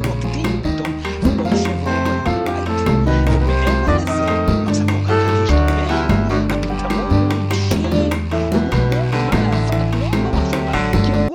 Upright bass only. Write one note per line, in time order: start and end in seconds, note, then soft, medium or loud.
0.00 0.59 A#1 medium
0.65 1.21 D#2 medium
1.25 2.20 F2 medium
2.26 2.83 F2 medium
2.86 3.81 C2 medium
3.87 4.44 F2 medium
4.47 5.42 G2 medium
5.49 6.05 D2 medium
6.09 7.04 G1 medium
7.10 7.67 G2 medium
7.71 8.66 E2 medium
8.72 9.28 B1 medium
9.32 10.27 A1 medium
10.33 10.71 D2 medium
10.73 10.92 A1 medium
10.94 11.28 G1 medium